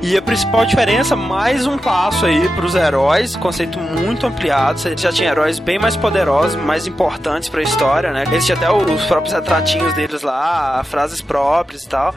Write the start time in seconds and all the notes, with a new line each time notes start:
Already playing: C2 C4 D4 E4 A4
0.00 G3
0.26 G2 E3 G3 D4 E4 G4
0.57 G3 D4 E4 G4
0.86 C2 C3 E3 A3 C4 E4 A4
1.48 E3 A3 C4 E4 B4
1.83 D4
2.11 E2 E3 A3 C4 E4 A4
2.42 A3 C4 F4 A4
2.72 E2 B2 E3 G#3 B3 E4 G#4
3.33 E3 G#3 A3 B3 E4
3.64 E3 G#3 B3 E4
3.95 B1 E3 G#3 B3 E4 G#4
4.25 E3 G#3 B3 E4 G#4
4.57 A1 A2 E3 A3 C4 E4 G#4
5.17 E3 A3 C4 E4 A4
5.48 A3 C4 E4
5.78 E2 E3 A3 C4 D4 E4 G#4
6.09 A3 C4 E4 G#4
6.41 G#1 G#3 B3 E4 G#4
7.02 G#3 B3 E4 G#4
7.64 B1 G#3 B3 E4 G#4
7.71 A4
7.78 G#4
7.96 G#4
8.25 B1 B2 D#3 A3 B3 F#4
8.55 E4
8.79 C#4
8.86 D#3 A3 B3 D#4 F#4 G#4
9.17 A3 B3 F#4
9.48 F#2 D#3 A3 B3 D#4 F#4
9.80 F#4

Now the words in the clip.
E a principal diferença, mais um passo aí pros heróis, conceito muito ampliado. Você já tinha heróis bem mais poderosos, mais importantes pra história, né? Eles tinham até os próprios retratinhos deles lá, frases próprias e tal.